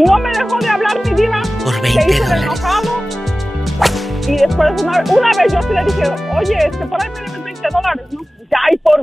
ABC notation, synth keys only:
X:1
M:4/4
L:1/16
Q:"Swing 16ths" 1/4=108
K:Ador
V:1 name="Synth keys"
[A,EGBc]8- [A,EGBc]3 [A,EGAc]4- [A,EGAc] | [G,DAef]12 [G,DFAB]4 | [E,B,Gdf]8- [E,B,Gdf]3 [E,B,FGd]4- [E,B,FGd] | [D,CEFf]12 z4 |]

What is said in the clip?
no me dejó de hablar mi diva. Por 20 Se hizo el dólares. enojado. Y después una, una vez yo sí le dije, oye, este, por ahí me debes 20 dólares, ¿no? Ay, por